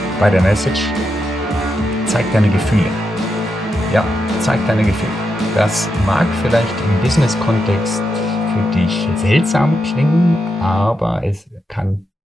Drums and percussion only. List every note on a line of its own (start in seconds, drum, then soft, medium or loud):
0.12 tambourine medium
0.26 tambourine soft
0.39 kick loud
0.39 tambourine medium
0.39 crash medium
0.67 tambourine medium
0.95 snare loud
0.95 tambourine loud
0.95 crash medium
1.09 tambourine soft
1.23 tambourine medium
1.37 snare soft
1.37 tambourine soft
1.51 kick loud
1.51 crash medium
1.65 tambourine soft
1.78 kick medium
1.78 tambourine soft
1.93 tambourine soft
2.06 snare loud
2.06 tambourine medium
2.06 crash medium
2.34 tambourine medium
2.48 tambourine soft
2.62 kick loud
2.62 tambourine medium
2.62 crash medium
2.90 tambourine medium
3.04 tambourine soft
3.17 snare loud
3.17 tambourine medium
3.17 crash medium
3.45 tambourine medium
3.59 snare soft
3.59 tambourine soft
3.73 kick loud
3.73 crash medium
3.86 tambourine soft
4.01 kick medium
4.01 tambourine soft
4.15 tambourine soft
4.28 snare loud
4.28 tambourine medium
4.28 crash medium
4.57 tambourine medium
4.71 tambourine soft
4.84 kick loud
4.84 tambourine medium
4.84 crash medium
4.98 tambourine soft
5.13 tambourine medium
5.27 snare soft
5.39 snare loud
5.39 tambourine loud
5.39 crash medium
5.67 tambourine medium
5.82 snare soft
5.82 tambourine soft
5.94 kick loud
5.94 tambourine soft
5.94 crash medium
6.23 tambourine soft
6.36 tambourine soft
6.50 snare loud
6.50 tambourine medium
6.50 crash medium
6.64 tambourine soft
6.77 tambourine medium
6.91 tambourine soft
7.05 kick loud
7.05 crash medium
7.05 tambourine medium
8.15 cross-stick medium